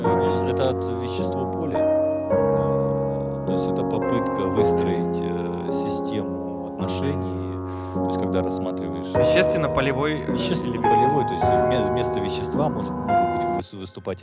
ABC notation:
X:1
M:4/4
L:1/8
Q:1/4=53
K:Gblyd
V:1 name="Grand piano"
[B,GB]3 [Ee] [DBd]3 [Cc] | [A,FA]8 | [^D=B^d]3 [Aa] [^Fd^f]3 [=F=f] |]
V:2 name="Grand piano" clef=bass
G,,2 [G,B,D]2 D,,2 [G,B,D]2 | F,,2 [A,D]2 G,,2 [G,B,D]2 | ^D,,2 [^F,=B,]2 D,,2 [F,B,]2 |]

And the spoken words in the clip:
Ну, это от вещество поля. Да. А, то есть это попытка выстроить э, систему отношений, то есть когда рассматриваешь... Э, Вещественно-полевой э, Вещественно-полевой, то есть вместо вещества может, могут быть выступать